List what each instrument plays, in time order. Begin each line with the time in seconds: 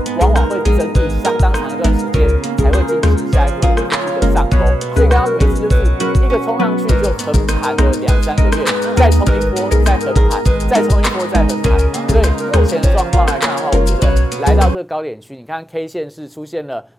Already playing: nylon-string guitar G#2 G#3 D#4, ambient pad B3 G#4 F5 A#5
0.06 nylon-string guitar B3, closed hi-hat, shaker
0.20 sub bass B1, synth stab G#3 B3 D#4 A#4, soft synth lead G#4, shaker
0.36 nylon-string guitar A#4, cross-stick, shaker
0.50 soft synth lead A#4, shaker
0.65 sub bass A#1, synth stab G#3 B3 D#4 A#4, nylon-string guitar D#4, soft synth lead G#4, closed hi-hat, shaker
0.80 shaker
0.95 sub bass G#1, nylon-string guitar G#3, soft synth lead B4, kick, shaker
1.10 shaker
1.25 synth stab G#3 B3 D#4 A#4, nylon-string guitar A#4, soft synth lead A#4, closed hi-hat, shaker
1.40 kick, shaker
1.54 nylon-string guitar D#4, cross-stick, shaker
1.69 shaker
1.84 sub bass G#1, synth stab G#3 B3 D#4 A#4, nylon-string guitar B3, closed hi-hat, shaker
1.99 shaker
2.14 sub bass C#2, nylon-string guitar C#3, synth stab G#3 C#4 F4 A#4, ambient pad G#4 C#5, soft synth lead A#4, kick, shaker
2.29 shaker
2.44 nylon-string guitar A#3, closed hi-hat, shaker
2.58 sub bass C#2, synth stab G#3 C#4 F4 A#4, soft synth lead G#4, kick, shaker
2.73 nylon-string guitar G#4, cross-stick, shaker
2.88 soft synth lead A#4, shaker
3.03 sub bass D#2, synth stab G#3 C#4 F4 A#4, nylon-string guitar F4, soft synth lead G#4, cross-stick, closed hi-hat, shaker
3.18 shaker
3.33 nylon-string guitar F3, soft synth lead C#5, kick, shaker
3.47 shaker
3.62 synth stab G#3 C#4 F4 A#4, nylon-string guitar G#4, soft synth lead F5, kick, closed hi-hat, shaker
3.77 cross-stick, shaker
3.92 nylon-string guitar F4, soft synth lead C#5, cross-stick, clap, shaker
4.07 shaker
4.22 sub bass F#1, synth stab G#3 C#4 F4 A#4, nylon-string guitar A#3, closed hi-hat, shaker
4.36 shaker
4.51 sub bass B1, nylon-string guitar B2, synth stab F#3 B3 C#4 B4, ambient pad B4 F#5 C#6, soft synth lead C#5, kick, shaker
4.66 shaker
4.81 nylon-string guitar B3, closed hi-hat, shaker
4.96 sub bass C#2, synth stab F#3 B3 C#4 B4, soft synth lead G#4, shaker
5.11 nylon-string guitar F#4, cross-stick, shaker
5.25 soft synth lead A#4, shaker
5.40 sub bass B1, synth stab F#3 B3 C#4 B4, nylon-string guitar C#4, soft synth lead G#4, kick, closed hi-hat, shaker
5.55 shaker
5.70 sub bass B1, nylon-string guitar F#3, soft synth lead B4, kick, shaker
5.85 shaker
6.00 synth stab F#3 B3 C#4 B4, nylon-string guitar F#4, soft synth lead A#4, closed hi-hat, shaker
6.15 kick, shaker
6.30 nylon-string guitar C#4
6.59 synth stab F#3 B3 C#4 B4, nylon-string guitar B3
6.89 sub bass G#1, nylon-string guitar G#2 A#4, synth stab G#3 B3 D#4 A#4, ambient pad B3 G#4 D#5 A#5, soft synth lead B4, kick, maracas, shaker
7.04 maracas, shaker
7.19 nylon-string guitar B3, closed hi-hat, shaker, maracas
7.33 sub bass G#1, synth stab G#3 B3 D#4 A#4, soft synth lead G#4, kick, maracas, shaker
7.48 nylon-string guitar D#4, cross-stick, maracas, shaker
7.63 soft synth lead A#4, maracas, shaker
7.78 sub bass B1, synth stab G#3 B3 D#4 A#4, soft synth lead G#4, cross-stick, closed hi-hat, shaker
7.93 shaker, maracas
8.08 nylon-string guitar G#3, soft synth lead B4, kick, shaker, maracas
8.23 maracas, shaker
8.37 synth stab G#3 B3 D#4 A#4, nylon-string guitar D#4, soft synth lead D#5, kick, closed hi-hat, shaker
8.52 cross-stick, maracas, shaker
8.67 nylon-string guitar B3, soft synth lead B4, cross-stick, clap, maracas, shaker
8.82 maracas, shaker
8.97 sub bass D#2, synth stab G#3 B3 D#4 A#4, nylon-string guitar D#4, closed hi-hat, shaker
9.12 shaker, maracas
9.26 sub bass G#1, nylon-string guitar G#2 A#4, synth stab G#3 B3 D#4 A#4, soft synth lead B4, kick, maracas, shaker
9.41 maracas, shaker
9.56 nylon-string guitar B3, closed hi-hat, shaker, maracas
9.71 sub bass B1, synth stab G#3 B3 D#4 A#4, soft synth lead G#4, shaker, maracas
9.86 nylon-string guitar D#4, cross-stick, maracas, shaker
10.01 soft synth lead A#4, maracas, shaker
10.15 sub bass A#1, synth stab G#3 B3 D#4 A#4, soft synth lead G#4, nylon-string guitar A#4, kick, closed hi-hat, shaker
10.31 shaker, maracas
10.46 sub bass G#1, nylon-string guitar G#3, soft synth lead B4, kick, maracas, shaker
10.60 maracas, shaker
10.75 synth stab G#3 B3 D#4 A#4, nylon-string guitar D#4, soft synth lead A#4, closed hi-hat, shaker
10.90 kick, maracas, shaker
11.04 nylon-string guitar B3, cross-stick, clap, maracas, shaker
11.20 maracas, shaker
11.34 sub bass G#1, synth stab G#3 B3 D#4 A#4, nylon-string guitar D#4, closed hi-hat, shaker
11.49 shaker, maracas
11.64 sub bass C#2, nylon-string guitar C#3 G#4, synth stab G#3 C#4 F4 A#4, soft synth lead A#4, ambient pad C#5 F5, kick, maracas, shaker
11.79 maracas, shaker
11.94 nylon-string guitar A#3, closed hi-hat, shaker, maracas
12.08 sub bass C#2, synth stab G#3 C#4 F4 A#4, soft synth lead G#4, kick, shaker, maracas
12.24 nylon-string guitar F4, cross-stick, maracas, shaker
12.38 soft synth lead A#4, maracas, shaker
12.53 sub bass D#2, synth stab G#3 C#4 F4 A#4, nylon-string guitar G#4, soft synth lead G#4, cross-stick, closed hi-hat, shaker
12.68 shaker, maracas
12.83 nylon-string guitar F3, soft synth lead C#5, kick, maracas, shaker
12.98 shaker, maracas
13.12 synth stab G#3 C#4 F4 A#4, nylon-string guitar F4, soft synth lead F5, kick, closed hi-hat, shaker
13.28 cross-stick, maracas, shaker
13.42 nylon-string guitar A#3, soft synth lead C#5, cross-stick, clap, maracas, shaker
13.57 maracas, shaker
13.72 sub bass F#1, synth stab G#3 C#4 F4 A#4, nylon-string guitar F4, closed hi-hat, shaker
13.87 shaker, maracas
14.02 sub bass B1, nylon-string guitar B2 F#4, synth stab F#3 B3 C#4 B4, ambient pad B4 C#5 F#5 C#6, soft synth lead C#5, kick, maracas, shaker
14.16 maracas, shaker
14.32 nylon-string guitar B3, closed hi-hat, shaker, maracas
14.46 sub bass C#2, synth stab F#3 B3 C#4 B4, soft synth lead G#4, maracas, shaker
14.61 nylon-string guitar C#4, cross-stick, maracas, shaker